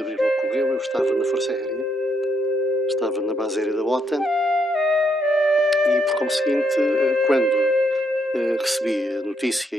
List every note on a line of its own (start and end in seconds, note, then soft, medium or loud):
0.00 1.67 C5 soft
0.18 2.95 C5 medium
0.99 8.70 G4 soft
4.19 4.27 G5 medium
4.26 4.76 F5 medium
4.75 5.23 D#5 medium
5.22 6.14 D5 medium
6.14 6.23 D5 soft
6.21 9.17 C5 medium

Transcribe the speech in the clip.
Abril ocorreu, eu estava na Força Aérea, estava na base aérea da OTAN e, por conseguinte, eh, quando Uh, recebi a notícia